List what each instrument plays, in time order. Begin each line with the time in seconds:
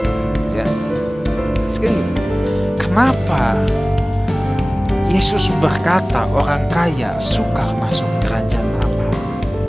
Already playing: grand piano A3 D4 F4 G4 D5 F5, ocarina D5
0.04 picked electric bass D2, grand piano D3 A3 D4 F4 A4, kick, closed hi-hat
0.35 picked electric bass D2, kick, closed hi-hat
0.64 picked electric bass D2, grand piano A3 D4 F4 D5, snare, closed hi-hat
0.95 picked electric bass D3, closed hi-hat
1.25 picked electric bass D2, grand piano A3 D4 F4 D5, kick, closed hi-hat
1.56 picked electric bass D2, kick, closed hi-hat
1.86 picked electric bass F2, grand piano A3 D4 F4 D5, snare, closed hi-hat
2.15 picked electric bass G1, grand piano G2 A#3 D4 G4 D5, kick, closed hi-hat
2.47 ocarina D5, closed hi-hat
2.77 picked electric bass G1, closed hi-hat
3.07 picked electric bass G1, grand piano A#3 D4 G4 E5, ocarina E5, snare, closed hi-hat
3.37 picked electric bass G2, kick, closed hi-hat
3.67 picked electric bass G1, grand piano A#3 D4 G4 D5, ocarina F5, kick, closed hi-hat
3.84 closed hi-hat
3.98 picked electric bass G1, kick, closed hi-hat
4.13 closed hi-hat
4.28 picked electric bass G1, grand piano A#3 D4 G4 A4, ocarina A5, snare, closed hi-hat
4.34 ocarina G5
4.59 picked electric bass F1, grand piano G2, kick, closed hi-hat
4.89 picked electric bass G1, grand piano A#3 D4 G4 D5, ocarina G5, kick, closed hi-hat
5.19 picked electric bass G1, kick, closed hi-hat
5.49 picked electric bass G1, grand piano A#3 D4 G4 A#4, ocarina F5, snare, closed hi-hat
5.79 picked electric bass G2, ocarina E5, closed hi-hat
5.95 snare
6.10 picked electric bass G1, grand piano A#3 D4 G4 F5, ocarina D5, kick, closed hi-hat
6.25 closed hi-hat
6.40 picked electric bass G1, kick, closed hi-hat
6.70 picked electric bass A#1, grand piano A#3 D4 G4 E5, snare, closed hi-hat
7.00 picked electric bass G1, ocarina E5, closed hi-hat
7.31 picked electric bass A1, grand piano A2 A3 C4 F4 C5, ocarina F5, kick, closed hi-hat
7.61 picked electric bass A1, ocarina G5, closed hi-hat
7.91 picked electric bass A1, grand piano A3 C4 F4 C5, ocarina F5, snare, closed hi-hat
8.22 picked electric bass A2, ocarina E5, kick, closed hi-hat
8.51 picked electric bass A1, grand piano A3 C4 F4 C5, ocarina D5, kick, closed hi-hat
8.82 picked electric bass A1, kick, closed hi-hat
9.11 picked electric bass C2, grand piano A3 C4 F4 G4, ocarina F5, snare, closed hi-hat
9.43 picked electric bass G1, ocarina D5, kick, closed hi-hat